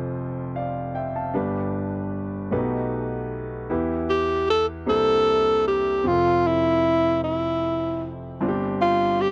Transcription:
Already playing: F1 F2 F4 A4 C5
0.56 D5 F5
0.95 E5 G5
1.16 F5 A5
1.34 G1 G2 D4 G4 B4
2.51 B1 B2 A3 C#4 F#4 G4 B4
2.58 D#4
3.70 E2 E3 E4 G4 B4
4.10 G4
4.50 A4
4.86 C2 C3 A#3 D4 E4 G4 A4 C5
5.67 G4
6.04 F1 F2 F3 C4 F4 G#4
6.12 A4
6.47 E4
7.24 E4
8.41 G1 G2 C4 D4 F4
8.49 G4
8.82 F4
9.21 G4

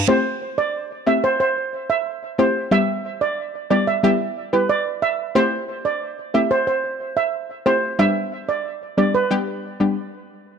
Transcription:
0.08 A3 C4 E4 G4 C5
0.58 D5
1.06 A3 C4 E4 G4 E5
1.24 C5
1.40 C5
1.90 E5
2.38 A3 C4 E4 G4 C5
2.71 G3 B3 E4 G4 E5
3.21 D5
3.70 G3 B3 E4 G4 D5
3.87 E5
4.03 G3 B3 E4 G4 E5
4.53 G3 B3 E4 G4 B4
4.69 D5
5.02 E5
5.35 A3 C4 E4 G4 C5
5.85 D5
6.34 A3 C4 E4 G4 E5
6.51 C5
6.67 C5
7.17 E5
7.66 A3 C4 E4 G4 C5
7.99 G3 B3 D4 G4 E5
8.49 D5
8.97 G3 B3 D4 G4 D5
9.15 B4
9.31 G3 B3 D4 G4
9.80 G3 B3 D4 G4

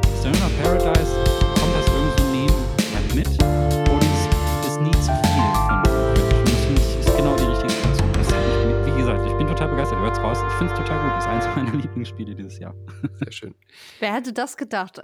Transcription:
Already playing: G2 F4 G4 A#4 D5 F5
0.03 G1, kick, closed hi-hat
0.34 A#1, snare, closed hi-hat, tambourine
0.63 F1 F4 G4 A4 C5 F5, closed hi-hat
0.80 closed hi-hat
0.95 F1, kick, closed hi-hat
1.26 kick, closed hi-hat
1.41 G1, kick
1.56 F1, snare, closed hi-hat, tambourine
1.87 F1, kick, closed hi-hat
2.18 kick, closed hi-hat
2.48 G1, kick, closed hi-hat
2.79 snare, closed hi-hat, tambourine
2.95 F1
3.10 C2, closed hi-hat
3.25 C#2, closed hi-hat
3.39 D2 D3 D4 F4 A4 D5 F5, kick, closed hi-hat
3.71 closed hi-hat
3.86 D2, kick
4.01 F2, snare, closed hi-hat, tambourine
4.32 D2, kick, closed hi-hat
4.47 closed hi-hat
4.63 closed hi-hat
4.93 D2, kick, closed hi-hat
5.08 E5 G5
5.24 F2 F5 A5, snare, closed hi-hat, tambourine
5.39 A5 C6
5.54 G#1 D6, closed hi-hat
5.69 D6 F6
5.83 A1 A2 C4 E4 G4 A4 C5 E5, kick, closed hi-hat
6.16 kick, closed hi-hat
6.31 A1, kick
6.46 C2, snare, closed hi-hat, tambourine
6.76 A1, kick, closed hi-hat
7.06 F1 A3 C4 E4 F4 A4 C5 D5, kick, closed hi-hat
7.15 E5
7.37 G1, closed hi-hat
7.68 snare, tambourine
7.83 A1, high tom
7.98 F1, mid tom
8.14 F#1, floor tom
8.27 G1 G2 D3 A#3 F4 G4 A#4, kick, floor tom, china, tambourine
8.32 D5

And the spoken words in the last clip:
Stranger Paradise kommt das irgendwie so nebenher mit und es ist nie zu viel von diesem Cringe. Und das finde ich, ist genau die richtige Portion. Also es hat mich, wie gesagt, ich bin total begeistert. Ihr hört's raus. Ich finde es total gut. Das ist eines meiner Lieblingsspiele dieses Jahr. Sehr schön. Wer hätte das gedacht?